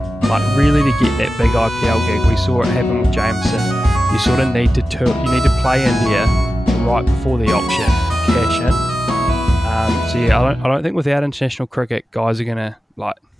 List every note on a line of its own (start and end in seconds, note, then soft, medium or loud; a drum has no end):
0.00 0.59 F#2 medium
0.00 muted upright bass stroke soft
0.00 closed hi-hat medium
0.21 0.61 G#1 medium
0.21 0.42 F#3 medium
0.21 0.42 A#3 medium
0.21 0.42 C#4 medium
0.21 0.41 F#4 medium
0.21 0.84 D#5 loud
0.21 snare loud
0.21 closed hi-hat medium
0.42 0.63 C#4 soft
0.42 0.62 F#4 medium
0.42 closed hi-hat medium
0.62 1.02 A#1 medium
0.62 1.01 G#2 medium
0.62 kick loud
0.62 closed hi-hat medium
0.83 1.03 C#5 medium
0.83 closed hi-hat medium
1.02 1.22 C#2 medium
1.02 1.42 A#2 medium
1.02 1.23 A4 medium
1.02 snare loud
1.02 closed hi-hat medium
1.23 1.45 A4 medium
1.23 muted upright bass stroke soft
1.23 closed hi-hat medium
1.43 1.83 D#2 medium
1.43 2.21 B2 medium
1.43 2.61 B4 loud
1.43 kick loud
1.43 closed hi-hat medium
1.64 closed hi-hat medium
1.83 2.23 E2 medium
1.83 2.22 F#3 medium
1.83 2.22 B3 medium
1.83 2.22 D#4 medium
1.83 2.23 F#4 medium
1.83 snare loud
1.83 closed hi-hat medium
2.03 closed hi-hat medium
2.24 3.00 F#2 medium
2.24 2.63 F#2 medium
2.24 kick loud
2.24 closed hi-hat medium
2.44 closed hi-hat medium
2.62 3.03 D#2 medium
2.62 3.02 F#3 medium
2.62 3.02 B3 medium
2.62 3.02 D#4 loud
2.62 3.03 F#4 medium
2.62 snare loud
2.62 closed hi-hat medium
2.84 closed hi-hat medium
3.04 3.44 F#2 medium
3.04 3.81 F#2 medium
3.04 kick loud
3.04 closed hi-hat medium
3.17 3.34 C#6 medium
3.24 closed hi-hat medium
3.32 3.46 F#5 loud
3.44 3.84 A#2 loud
3.44 3.64 F#3 medium
3.44 3.64 A#3 medium
3.44 3.65 C#4 medium
3.44 3.63 F#4 medium
3.44 3.57 G#5 loud
3.44 snare loud
3.44 closed hi-hat medium
3.58 3.73 F#5 loud
3.64 3.85 C#4 soft
3.64 3.84 F#4 medium
3.64 closed hi-hat medium
3.72 3.87 D#5 medium
3.84 4.24 F#2 medium
3.84 4.23 G#2 medium
3.84 3.99 G#4 loud
3.84 kick loud
3.84 closed hi-hat medium
3.97 4.12 C#5 medium
4.06 closed hi-hat medium
4.11 4.27 G#4 medium
4.25 4.64 D#2 medium
4.25 4.64 F#2 medium
4.25 4.45 F#4 loud
4.25 snare loud
4.25 closed hi-hat medium
4.46 closed hi-hat medium
4.66 5.42 E2 medium
4.66 5.05 E2 medium
4.66 kick loud
4.66 closed hi-hat medium
4.86 closed hi-hat medium
5.06 5.45 C#2 medium
5.06 5.44 E3 medium
5.06 5.44 G#3 medium
5.06 5.44 B3 medium
5.06 5.45 E4 medium
5.06 snare loud
5.06 closed hi-hat medium
5.26 5.68 E5 loud
5.26 closed hi-hat medium
5.46 5.85 B1 medium
5.46 6.22 B2 medium
5.46 kick loud
5.46 closed hi-hat medium
5.66 5.88 F#5 loud
5.66 closed hi-hat medium
5.86 6.25 G#1 medium
5.86 6.24 E3 medium
5.86 6.24 G#3 medium
5.86 6.25 B3 loud
5.86 6.25 E4 loud
5.86 6.09 G#5 loud
5.86 snare loud
5.86 closed hi-hat medium
6.07 6.46 C#6 loud
6.07 closed hi-hat medium
6.26 6.66 A#1 medium
6.26 7.03 F#2 loud
6.26 kick loud
6.26 closed hi-hat medium
6.47 closed hi-hat medium
6.66 7.06 B1 medium
6.66 6.86 F#3 medium
6.66 6.86 A#3 medium
6.66 6.86 C#4 medium
6.66 6.86 F#4 loud
6.66 snare loud
6.66 closed hi-hat medium
6.87 7.07 C#4 soft
6.87 7.06 F#4 medium
6.87 closed hi-hat medium
7.07 7.46 C#2 medium
7.07 7.83 C#3 loud
7.07 kick loud
7.07 closed hi-hat medium
7.28 closed hi-hat medium
7.46 7.86 D#2 medium
7.46 7.66 F#3 medium
7.46 7.67 A#3 medium
7.46 7.67 C#4 loud
7.46 7.66 F#4 loud
7.46 7.67 C#6 loud
7.46 snare loud
7.46 closed hi-hat medium
7.67 7.87 C#4 soft
7.67 7.86 F#4 medium
7.67 7.87 B5 loud
7.67 closed hi-hat medium
7.88 8.51 E2 medium
7.88 8.64 E2 medium
7.88 8.07 B4 loud
7.88 kick loud
7.88 crash loud
8.10 8.31 D#5 loud
8.27 8.65 E3 medium
8.27 8.66 G#3 loud
8.27 8.66 B3 medium
8.27 8.67 E4 loud
8.27 8.49 E5 loud
8.27 snare loud
8.50 8.58 E5 loud
8.68 9.31 B1 medium
8.68 9.44 B2 medium
8.68 8.92 E5 loud
8.68 kick loud
8.68 open hi-hat medium
8.90 9.12 D#5 loud
9.07 9.27 E3 medium
9.07 9.27 G#3 medium
9.07 9.27 B3 loud
9.07 9.26 E4 loud
9.07 9.32 C#5 medium
9.07 snare loud
9.07 open hi-hat medium
9.27 9.48 B3 medium
9.27 9.47 E4 medium
9.27 10.49 B4 medium
9.27 kick medium
9.48 10.24 E2 medium
9.48 10.11 E2 medium
9.48 kick loud
9.48 open hi-hat medium
9.87 10.25 E3 medium
9.87 10.26 G#3 medium
9.87 10.26 B3 medium
9.87 10.26 E4 medium
9.87 snare loud
9.87 open hi-hat medium
10.27 10.65 B1 medium
10.27 10.65 B2 medium
10.27 kick loud
10.27 open hi-hat medium